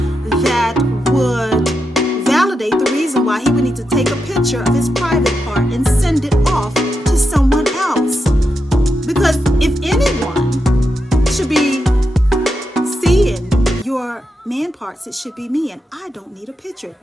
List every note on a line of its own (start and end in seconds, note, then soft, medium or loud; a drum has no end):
0.00 0.28 C#2 loud
0.00 0.28 C#4 medium
0.00 0.28 D#4 medium
0.00 0.28 F4 loud
0.00 downlifter medium
0.32 0.72 D#2 medium
0.32 0.46 C#4 medium
0.32 0.46 D#4 medium
0.32 0.46 F4 medium
0.32 cross-stick medium
0.46 snare loud
0.46 closed hi-hat medium
0.76 1.03 B1 medium
0.76 0.92 C#4 medium
0.76 0.92 D#4 medium
0.76 0.92 F4 medium
1.06 1.33 B1 loud
1.06 1.22 B3 loud
1.06 1.22 D#4 medium
1.06 1.22 F#4 loud
1.06 closed hi-hat medium
1.52 1.92 D#2 medium
1.52 1.93 B3 medium
1.52 1.93 D#4 medium
1.52 1.93 F#4 medium
1.66 snare medium
1.66 closed hi-hat medium
1.96 2.24 B3 medium
1.96 2.24 D#4 medium
1.96 2.24 F#4 medium
1.96 snare loud
2.26 2.42 B3 medium
2.26 2.42 D#4 medium
2.26 2.42 F#4 loud
2.26 closed hi-hat medium
2.72 2.86 B3 medium
2.72 2.86 D#4 medium
2.72 2.86 F#4 medium
2.72 cross-stick medium
2.86 snare loud
2.86 closed hi-hat medium
3.16 3.32 B3 medium
3.16 3.32 D#4 medium
3.16 3.32 F#4 medium
3.46 3.88 A#1 loud
3.46 3.62 A#3 medium
3.46 3.62 C#4 medium
3.46 3.62 F4 loud
3.46 closed hi-hat medium
3.92 4.32 G#1 medium
3.92 4.33 A#3 medium
3.92 4.33 C#4 medium
3.92 4.33 F4 medium
4.06 snare medium
4.06 closed hi-hat medium
4.36 4.63 A#1 medium
4.36 4.64 A#3 medium
4.36 4.64 C#4 medium
4.36 4.64 F4 medium
4.66 5.08 A#1 loud
4.66 5.08 A#3 medium
4.66 5.08 C#4 medium
4.66 5.08 F4 loud
4.66 closed hi-hat medium
4.96 snare medium
5.12 5.52 C#2 medium
5.12 5.26 A#3 medium
5.12 5.26 C#4 medium
5.12 5.26 F4 medium
5.26 snare loud
5.26 closed hi-hat medium
5.56 5.83 A#1 medium
5.56 5.72 A#3 medium
5.56 5.72 C#4 medium
5.56 5.72 F4 medium
5.86 6.13 G#1 loud
5.86 6.02 B3 medium
5.86 6.02 D#4 medium
5.86 6.02 G#4 loud
5.86 kick loud
5.86 closed hi-hat medium
5.86 maracas medium
6.02 maracas soft
6.16 maracas soft
6.32 6.72 B1 medium
6.32 6.73 B3 medium
6.32 6.73 D#4 medium
6.32 6.73 G#4 medium
6.32 kick medium
6.32 maracas medium
6.46 snare medium
6.46 closed hi-hat medium
6.46 maracas medium
6.63 maracas soft
6.76 7.04 B3 medium
6.76 7.04 D#4 medium
6.76 7.04 G#4 medium
6.76 snare loud
6.92 maracas medium
7.06 7.22 B3 medium
7.06 7.22 D#4 medium
7.06 7.22 G#4 loud
7.06 kick medium
7.06 closed hi-hat medium
7.06 maracas medium
7.22 maracas soft
7.36 kick loud
7.36 maracas soft
7.52 7.66 B3 medium
7.52 7.66 D#4 medium
7.52 7.66 G#4 medium
7.52 cross-stick medium
7.52 maracas medium
7.66 snare loud
7.66 closed hi-hat medium
7.66 maracas medium
7.82 maracas soft
7.96 8.12 B3 medium
7.96 8.12 D#4 medium
7.96 8.12 G#4 medium
7.96 maracas medium
8.12 maracas medium
8.26 8.68 C#2 loud
8.26 8.42 C#4 loud
8.26 8.42 D#4 medium
8.26 8.42 F4 loud
8.26 kick loud
8.26 closed hi-hat medium
8.26 maracas medium
8.42 maracas soft
8.56 maracas soft
8.72 9.12 B1 medium
8.72 9.13 C#4 medium
8.72 9.13 D#4 medium
8.72 9.13 F4 medium
8.72 kick medium
8.72 maracas medium
8.86 closed hi-hat medium
8.86 maracas medium
9.02 maracas soft
9.16 9.43 C#2 medium
9.16 9.44 C#4 medium
9.16 9.44 D#4 medium
9.16 9.44 F4 medium
9.32 maracas medium
9.46 9.88 C#2 loud
9.46 9.88 C#4 loud
9.46 9.88 D#4 medium
9.46 9.88 F4 loud
9.46 kick medium
9.46 closed hi-hat medium
9.46 maracas medium
9.62 maracas soft
9.76 maracas soft
9.92 10.32 D#2 medium
9.92 10.06 C#4 medium
9.92 10.06 D#4 medium
9.92 10.06 F4 medium
9.92 kick medium
9.92 cross-stick medium
9.92 maracas medium
10.06 snare loud
10.06 closed hi-hat medium
10.06 maracas medium
10.22 high timbale medium
10.22 maracas soft
10.36 10.63 B1 medium
10.36 10.52 C#4 medium
10.36 10.52 D#4 medium
10.36 10.52 F4 medium
10.36 maracas medium
10.52 maracas medium
10.66 10.93 B1 loud
10.66 10.82 B3 medium
10.66 10.82 D#4 medium
10.66 10.82 F#4 loud
10.66 kick loud
10.66 closed hi-hat medium
10.66 maracas medium
10.82 maracas soft
10.96 maracas soft
11.11 11.52 D#2 medium
11.11 11.53 B3 medium
11.11 11.53 D#4 medium
11.11 11.53 F#4 medium
11.11 kick loud
11.11 maracas medium
11.26 snare medium
11.26 closed hi-hat medium
11.26 maracas medium
11.42 maracas soft
11.56 11.84 B3 medium
11.56 11.84 D#4 medium
11.56 11.84 F#4 medium
11.56 snare loud
11.72 maracas medium
11.86 12.02 B3 medium
11.86 12.02 D#4 medium
11.86 12.02 F#4 loud
11.86 kick medium
11.86 closed hi-hat medium
11.86 maracas medium
12.02 maracas soft
12.16 kick loud
12.16 maracas soft
12.32 12.46 B3 medium
12.32 12.46 D#4 medium
12.32 12.46 F#4 medium
12.32 cross-stick medium
12.32 maracas medium
12.46 snare loud
12.46 closed hi-hat medium
12.46 maracas medium
12.62 maracas soft
12.76 12.92 B3 medium
12.76 12.92 D#4 medium
12.76 12.92 F#4 medium
12.76 maracas soft
12.92 maracas medium
13.06 13.48 A#1 loud
13.06 13.22 A#3 loud
13.06 13.22 C#4 medium
13.06 13.22 F4 loud
13.06 kick loud
13.06 closed hi-hat medium
13.06 maracas medium
13.22 maracas soft
13.36 maracas soft
13.51 13.82 G#1 medium
13.51 13.82 A#3 medium
13.51 13.82 C#4 medium
13.51 13.82 F4 medium
13.51 kick medium
13.51 maracas medium
13.66 snare medium
13.66 closed hi-hat medium
13.66 maracas medium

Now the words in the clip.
that would validate the reason why he would need to take a picture of his private part and send it off to someone else. Because if anyone should be seeing your man parts, it should be me, and I don't need a picture.